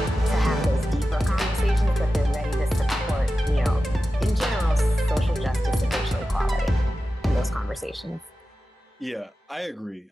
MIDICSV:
0, 0, Header, 1, 6, 480
1, 0, Start_track
1, 0, Key_signature, 0, "minor"
1, 0, Tempo, 377358
1, 814, Time_signature, 4, 2, 24, 8
1, 12350, End_track
2, 0, Start_track
2, 0, Title_t, "Synth arpeggio sound"
2, 0, Program_c, 0, 84
2, 944, Note_on_c, 0, 72, 74
2, 1009, Note_off_c, 0, 72, 0
2, 1054, Note_on_c, 0, 67, 76
2, 1131, Note_off_c, 0, 67, 0
2, 1293, Note_on_c, 0, 69, 97
2, 1340, Note_off_c, 0, 69, 0
2, 1424, Note_on_c, 0, 79, 104
2, 1521, Note_off_c, 0, 79, 0
2, 1664, Note_on_c, 0, 72, 81
2, 1729, Note_off_c, 0, 72, 0
2, 1772, Note_on_c, 0, 67, 84
2, 1850, Note_off_c, 0, 67, 0
2, 2012, Note_on_c, 0, 69, 101
2, 2059, Note_off_c, 0, 69, 0
2, 2143, Note_on_c, 0, 79, 102
2, 2241, Note_off_c, 0, 79, 0
2, 2383, Note_on_c, 0, 72, 76
2, 2448, Note_off_c, 0, 72, 0
2, 2493, Note_on_c, 0, 67, 79
2, 2570, Note_off_c, 0, 67, 0
2, 2732, Note_on_c, 0, 69, 99
2, 2779, Note_off_c, 0, 69, 0
2, 2864, Note_on_c, 0, 79, 101
2, 2961, Note_off_c, 0, 79, 0
2, 3103, Note_on_c, 0, 72, 77
2, 3168, Note_off_c, 0, 72, 0
2, 3213, Note_on_c, 0, 67, 82
2, 3291, Note_off_c, 0, 67, 0
2, 3453, Note_on_c, 0, 69, 103
2, 3500, Note_off_c, 0, 69, 0
2, 3584, Note_on_c, 0, 79, 104
2, 3681, Note_off_c, 0, 79, 0
2, 3824, Note_on_c, 0, 72, 77
2, 3889, Note_off_c, 0, 72, 0
2, 3933, Note_on_c, 0, 67, 75
2, 4011, Note_off_c, 0, 67, 0
2, 4173, Note_on_c, 0, 69, 99
2, 4219, Note_off_c, 0, 69, 0
2, 4303, Note_on_c, 0, 79, 100
2, 4400, Note_off_c, 0, 79, 0
2, 4543, Note_on_c, 0, 74, 78
2, 4608, Note_off_c, 0, 74, 0
2, 4652, Note_on_c, 0, 69, 85
2, 4730, Note_off_c, 0, 69, 0
2, 4892, Note_on_c, 0, 72, 96
2, 4939, Note_off_c, 0, 72, 0
2, 5023, Note_on_c, 0, 81, 101
2, 5121, Note_off_c, 0, 81, 0
2, 5264, Note_on_c, 0, 74, 78
2, 5329, Note_off_c, 0, 74, 0
2, 5373, Note_on_c, 0, 69, 76
2, 5451, Note_off_c, 0, 69, 0
2, 5613, Note_on_c, 0, 72, 102
2, 5660, Note_off_c, 0, 72, 0
2, 5744, Note_on_c, 0, 81, 104
2, 5841, Note_off_c, 0, 81, 0
2, 5983, Note_on_c, 0, 74, 76
2, 6049, Note_off_c, 0, 74, 0
2, 6093, Note_on_c, 0, 69, 82
2, 6171, Note_off_c, 0, 69, 0
2, 6333, Note_on_c, 0, 72, 104
2, 6380, Note_off_c, 0, 72, 0
2, 6464, Note_on_c, 0, 81, 104
2, 6561, Note_off_c, 0, 81, 0
2, 6704, Note_on_c, 0, 74, 75
2, 6769, Note_off_c, 0, 74, 0
2, 6814, Note_on_c, 0, 67, 73
2, 6891, Note_off_c, 0, 67, 0
2, 7053, Note_on_c, 0, 71, 98
2, 7100, Note_off_c, 0, 71, 0
2, 7185, Note_on_c, 0, 79, 102
2, 7282, Note_off_c, 0, 79, 0
2, 7425, Note_on_c, 0, 74, 80
2, 7489, Note_off_c, 0, 74, 0
2, 7534, Note_on_c, 0, 67, 85
2, 7611, Note_off_c, 0, 67, 0
2, 7774, Note_on_c, 0, 76, 79
2, 7851, Note_off_c, 0, 76, 0
2, 7905, Note_on_c, 0, 76, 77
2, 7943, Note_off_c, 0, 76, 0
2, 8144, Note_on_c, 0, 67, 78
2, 8183, Note_off_c, 0, 67, 0
2, 8253, Note_on_c, 0, 83, 104
2, 8331, Note_off_c, 0, 83, 0
2, 8385, Note_on_c, 0, 76, 100
2, 8482, Note_off_c, 0, 76, 0
2, 8494, Note_on_c, 0, 67, 91
2, 8636, Note_off_c, 0, 67, 0
2, 9214, Note_on_c, 0, 67, 93
2, 9437, Note_off_c, 0, 67, 0
2, 12350, End_track
3, 0, Start_track
3, 0, Title_t, "Supersaw synth"
3, 0, Program_c, 1, 81
3, 92, Note_on_c, 1, 57, 84
3, 92, Note_on_c, 1, 71, 76
3, 93, Note_on_c, 1, 69, 77
3, 93, Note_on_c, 1, 74, 77
3, 93, Note_on_c, 1, 81, 89
3, 192, Note_off_c, 1, 57, 0
3, 192, Note_off_c, 1, 69, 0
3, 192, Note_off_c, 1, 71, 0
3, 192, Note_off_c, 1, 74, 0
3, 192, Note_off_c, 1, 81, 0
3, 223, Note_on_c, 1, 57, 80
3, 223, Note_on_c, 1, 69, 74
3, 223, Note_on_c, 1, 71, 74
3, 223, Note_on_c, 1, 74, 76
3, 223, Note_on_c, 1, 79, 87
3, 786, Note_off_c, 1, 57, 0
3, 786, Note_off_c, 1, 69, 0
3, 786, Note_off_c, 1, 71, 0
3, 786, Note_off_c, 1, 74, 0
3, 786, Note_off_c, 1, 79, 0
3, 8492, Note_on_c, 1, 57, 84
3, 8492, Note_on_c, 1, 69, 82
3, 8492, Note_on_c, 1, 72, 79
3, 8492, Note_on_c, 1, 79, 99
3, 8493, Note_on_c, 1, 71, 79
3, 8635, Note_off_c, 1, 57, 0
3, 8635, Note_off_c, 1, 69, 0
3, 8635, Note_off_c, 1, 71, 0
3, 8635, Note_off_c, 1, 72, 0
3, 8635, Note_off_c, 1, 79, 0
3, 9212, Note_on_c, 1, 69, 80
3, 9212, Note_on_c, 1, 71, 80
3, 9213, Note_on_c, 1, 57, 89
3, 9213, Note_on_c, 1, 72, 78
3, 9213, Note_on_c, 1, 79, 96
3, 9396, Note_off_c, 1, 57, 0
3, 9396, Note_off_c, 1, 69, 0
3, 9396, Note_off_c, 1, 71, 0
3, 9396, Note_off_c, 1, 72, 0
3, 9396, Note_off_c, 1, 79, 0
3, 12350, End_track
4, 0, Start_track
4, 0, Title_t, "Synth pluck"
4, 0, Program_c, 2, 84
4, 0, Note_on_c, 2, 50, 90
4, 0, Note_on_c, 2, 52, 81
4, 0, Note_on_c, 2, 55, 85
4, 0, Note_on_c, 2, 59, 82
4, 0, Note_on_c, 2, 64, 97
4, 534, Note_off_c, 2, 50, 0
4, 541, Note_off_c, 2, 52, 0
4, 547, Note_off_c, 2, 55, 0
4, 553, Note_off_c, 2, 59, 0
4, 560, Note_off_c, 2, 64, 0
4, 560, Note_on_c, 2, 50, 77
4, 567, Note_on_c, 2, 52, 71
4, 573, Note_on_c, 2, 55, 71
4, 579, Note_on_c, 2, 59, 69
4, 586, Note_on_c, 2, 67, 83
4, 781, Note_off_c, 2, 50, 0
4, 784, Note_off_c, 2, 52, 0
4, 787, Note_off_c, 2, 55, 0
4, 790, Note_off_c, 2, 59, 0
4, 793, Note_off_c, 2, 67, 0
4, 12350, End_track
5, 0, Start_track
5, 0, Title_t, "808-style bass"
5, 0, Program_c, 3, 38
5, 0, Note_on_c, 3, 33, 94
5, 216, Note_off_c, 3, 33, 0
5, 224, Note_on_c, 3, 33, 105
5, 559, Note_off_c, 3, 33, 0
5, 814, Note_on_c, 3, 33, 101
5, 2000, Note_off_c, 3, 33, 0
5, 2013, Note_on_c, 3, 33, 91
5, 3925, Note_off_c, 3, 33, 0
5, 3933, Note_on_c, 3, 31, 82
5, 4399, Note_off_c, 3, 31, 0
5, 4413, Note_on_c, 3, 33, 77
5, 4636, Note_off_c, 3, 33, 0
5, 4653, Note_on_c, 3, 33, 104
5, 5839, Note_off_c, 3, 33, 0
5, 5853, Note_on_c, 3, 33, 93
5, 6559, Note_off_c, 3, 33, 0
5, 6574, Note_on_c, 3, 33, 96
5, 8000, Note_off_c, 3, 33, 0
5, 8014, Note_on_c, 3, 28, 98
5, 8480, Note_off_c, 3, 28, 0
5, 8494, Note_on_c, 3, 33, 101
5, 8635, Note_off_c, 3, 33, 0
5, 9213, Note_on_c, 3, 33, 97
5, 9436, Note_off_c, 3, 33, 0
5, 12350, End_track
6, 0, Start_track
6, 0, Title_t, "Drums"
6, 93, Note_on_c, 9, 36, 62
6, 93, Note_on_c, 9, 42, 64
6, 220, Note_off_c, 9, 42, 0
6, 221, Note_off_c, 9, 36, 0
6, 334, Note_on_c, 9, 42, 69
6, 461, Note_off_c, 9, 42, 0
6, 573, Note_on_c, 9, 42, 54
6, 700, Note_off_c, 9, 42, 0
6, 813, Note_on_c, 9, 36, 120
6, 813, Note_on_c, 9, 42, 74
6, 940, Note_off_c, 9, 42, 0
6, 941, Note_off_c, 9, 36, 0
6, 1053, Note_on_c, 9, 42, 62
6, 1181, Note_off_c, 9, 42, 0
6, 1184, Note_on_c, 9, 36, 58
6, 1293, Note_on_c, 9, 42, 78
6, 1311, Note_off_c, 9, 36, 0
6, 1421, Note_off_c, 9, 42, 0
6, 1533, Note_on_c, 9, 36, 103
6, 1534, Note_on_c, 9, 42, 44
6, 1577, Note_off_c, 9, 42, 0
6, 1577, Note_on_c, 9, 42, 59
6, 1614, Note_off_c, 9, 42, 0
6, 1614, Note_on_c, 9, 42, 74
6, 1660, Note_off_c, 9, 36, 0
6, 1741, Note_off_c, 9, 42, 0
6, 1774, Note_on_c, 9, 39, 123
6, 1774, Note_on_c, 9, 42, 79
6, 1902, Note_off_c, 9, 39, 0
6, 1902, Note_off_c, 9, 42, 0
6, 2014, Note_on_c, 9, 42, 63
6, 2141, Note_off_c, 9, 42, 0
6, 2254, Note_on_c, 9, 42, 72
6, 2381, Note_off_c, 9, 42, 0
6, 2494, Note_on_c, 9, 42, 57
6, 2621, Note_off_c, 9, 42, 0
6, 2733, Note_on_c, 9, 36, 114
6, 2733, Note_on_c, 9, 42, 79
6, 2860, Note_off_c, 9, 36, 0
6, 2860, Note_off_c, 9, 42, 0
6, 2972, Note_on_c, 9, 42, 66
6, 3100, Note_off_c, 9, 42, 0
6, 3213, Note_on_c, 9, 42, 81
6, 3340, Note_off_c, 9, 42, 0
6, 3453, Note_on_c, 9, 36, 104
6, 3453, Note_on_c, 9, 42, 47
6, 3496, Note_off_c, 9, 42, 0
6, 3496, Note_on_c, 9, 42, 62
6, 3533, Note_off_c, 9, 42, 0
6, 3533, Note_on_c, 9, 42, 76
6, 3580, Note_off_c, 9, 36, 0
6, 3660, Note_off_c, 9, 42, 0
6, 3693, Note_on_c, 9, 39, 113
6, 3693, Note_on_c, 9, 42, 81
6, 3820, Note_off_c, 9, 39, 0
6, 3820, Note_off_c, 9, 42, 0
6, 3932, Note_on_c, 9, 42, 69
6, 3933, Note_on_c, 9, 36, 57
6, 4060, Note_off_c, 9, 36, 0
6, 4060, Note_off_c, 9, 42, 0
6, 4172, Note_on_c, 9, 42, 76
6, 4299, Note_off_c, 9, 42, 0
6, 4412, Note_on_c, 9, 42, 58
6, 4540, Note_off_c, 9, 42, 0
6, 4652, Note_on_c, 9, 42, 81
6, 4653, Note_on_c, 9, 36, 115
6, 4779, Note_off_c, 9, 42, 0
6, 4780, Note_off_c, 9, 36, 0
6, 4893, Note_on_c, 9, 42, 70
6, 5020, Note_off_c, 9, 42, 0
6, 5024, Note_on_c, 9, 36, 55
6, 5133, Note_on_c, 9, 42, 83
6, 5151, Note_off_c, 9, 36, 0
6, 5261, Note_off_c, 9, 42, 0
6, 5373, Note_on_c, 9, 36, 101
6, 5374, Note_on_c, 9, 42, 51
6, 5416, Note_off_c, 9, 42, 0
6, 5416, Note_on_c, 9, 42, 64
6, 5453, Note_off_c, 9, 42, 0
6, 5453, Note_on_c, 9, 42, 79
6, 5500, Note_off_c, 9, 36, 0
6, 5581, Note_off_c, 9, 42, 0
6, 5614, Note_on_c, 9, 39, 114
6, 5614, Note_on_c, 9, 42, 85
6, 5741, Note_off_c, 9, 39, 0
6, 5741, Note_off_c, 9, 42, 0
6, 5853, Note_on_c, 9, 42, 69
6, 5981, Note_off_c, 9, 42, 0
6, 6094, Note_on_c, 9, 42, 79
6, 6221, Note_off_c, 9, 42, 0
6, 6333, Note_on_c, 9, 42, 62
6, 6460, Note_off_c, 9, 42, 0
6, 6573, Note_on_c, 9, 36, 117
6, 6573, Note_on_c, 9, 42, 81
6, 6700, Note_off_c, 9, 36, 0
6, 6700, Note_off_c, 9, 42, 0
6, 6814, Note_on_c, 9, 42, 68
6, 6941, Note_off_c, 9, 42, 0
6, 6944, Note_on_c, 9, 36, 56
6, 7054, Note_on_c, 9, 42, 82
6, 7071, Note_off_c, 9, 36, 0
6, 7181, Note_off_c, 9, 42, 0
6, 7293, Note_on_c, 9, 36, 102
6, 7294, Note_on_c, 9, 42, 50
6, 7338, Note_off_c, 9, 42, 0
6, 7338, Note_on_c, 9, 42, 65
6, 7373, Note_off_c, 9, 42, 0
6, 7373, Note_on_c, 9, 42, 80
6, 7420, Note_off_c, 9, 36, 0
6, 7501, Note_off_c, 9, 42, 0
6, 7533, Note_on_c, 9, 39, 114
6, 7533, Note_on_c, 9, 42, 85
6, 7661, Note_off_c, 9, 39, 0
6, 7661, Note_off_c, 9, 42, 0
6, 7773, Note_on_c, 9, 36, 58
6, 7773, Note_on_c, 9, 42, 70
6, 7901, Note_off_c, 9, 36, 0
6, 7901, Note_off_c, 9, 42, 0
6, 8013, Note_on_c, 9, 42, 81
6, 8141, Note_off_c, 9, 42, 0
6, 8254, Note_on_c, 9, 42, 63
6, 8381, Note_off_c, 9, 42, 0
6, 8494, Note_on_c, 9, 36, 111
6, 8621, Note_off_c, 9, 36, 0
6, 9213, Note_on_c, 9, 36, 110
6, 9341, Note_off_c, 9, 36, 0
6, 12350, End_track
0, 0, End_of_file